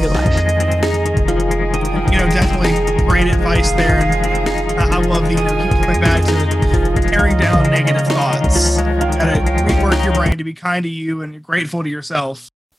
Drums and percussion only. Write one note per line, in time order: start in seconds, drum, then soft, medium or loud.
0.03 closed hi-hat medium
0.15 snare medium
0.26 kick loud
0.26 closed hi-hat medium
0.37 closed hi-hat medium
0.49 closed hi-hat medium
0.60 closed hi-hat medium
0.71 closed hi-hat soft
0.83 snare loud
0.83 closed hi-hat medium
0.94 closed hi-hat medium
1.06 closed hi-hat medium
1.17 kick loud
1.17 closed hi-hat medium
1.28 closed hi-hat medium
1.40 closed hi-hat medium
1.51 closed hi-hat medium
1.74 closed hi-hat medium
1.85 closed hi-hat medium
2.08 kick loud
2.08 closed hi-hat medium
2.19 closed hi-hat medium
2.31 closed hi-hat medium
2.42 kick loud
2.42 snare loud
2.42 closed hi-hat medium
2.42 open hi-hat medium
2.53 closed hi-hat soft
2.64 snare loud
2.64 closed hi-hat medium
2.76 closed hi-hat medium
2.87 closed hi-hat medium
2.99 kick loud
2.99 closed hi-hat medium
3.10 kick loud
3.10 closed hi-hat medium
3.21 closed hi-hat medium
3.33 kick loud
3.33 closed hi-hat medium
3.55 kick loud
3.55 closed hi-hat medium
3.67 closed hi-hat medium
3.78 snare loud
3.89 kick loud
3.89 closed hi-hat medium
4.01 closed hi-hat medium
4.12 closed hi-hat medium
4.24 closed hi-hat medium
4.35 closed hi-hat soft
4.46 snare loud
4.46 closed hi-hat medium
4.58 closed hi-hat medium
4.69 closed hi-hat medium
4.81 kick loud
4.81 closed hi-hat medium
4.92 closed hi-hat medium
5.03 closed hi-hat medium
5.15 closed hi-hat medium
5.37 closed hi-hat medium
5.49 closed hi-hat medium
5.71 kick loud
5.71 closed hi-hat medium
5.83 closed hi-hat medium
5.94 closed hi-hat medium
6.05 kick loud
6.05 snare loud
6.05 closed hi-hat medium
6.05 open hi-hat medium
6.11 closed hi-hat medium
6.17 closed hi-hat medium
6.22 closed hi-hat soft
6.28 snare loud
6.28 closed hi-hat medium
6.40 closed hi-hat medium
6.51 closed hi-hat medium
6.62 kick loud
6.62 closed hi-hat medium
6.74 kick loud
6.74 closed hi-hat medium
6.85 closed hi-hat medium
6.96 kick loud
6.96 closed hi-hat medium
7.02 closed hi-hat medium
7.08 closed hi-hat medium
7.14 closed hi-hat soft
7.19 kick loud
7.19 closed hi-hat medium
7.30 closed hi-hat medium
7.42 snare loud
7.53 kick loud
7.53 closed hi-hat medium
7.65 closed hi-hat medium
7.76 closed hi-hat medium
7.87 closed hi-hat medium
7.99 closed hi-hat soft
8.10 snare loud
8.10 closed hi-hat medium
8.21 closed hi-hat medium
8.33 closed hi-hat medium
8.44 kick medium
8.44 closed hi-hat medium
8.56 closed hi-hat medium
8.67 closed hi-hat medium
8.78 closed hi-hat medium
9.01 closed hi-hat medium
9.12 closed hi-hat medium
9.35 kick loud
9.35 closed hi-hat medium
9.46 closed hi-hat medium
9.58 closed hi-hat medium
9.69 kick loud
9.69 snare loud
9.69 closed hi-hat medium
9.69 open hi-hat medium
9.80 closed hi-hat soft
9.92 snare loud
9.92 closed hi-hat medium
10.03 closed hi-hat medium
10.15 closed hi-hat medium
10.26 kick loud
10.26 closed hi-hat medium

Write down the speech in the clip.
your life. And, you know, definitely great advice there. And I love the, you know, keep coming back to tearing down negative thoughts. Got to rework your brain to be kind to you and grateful to yourself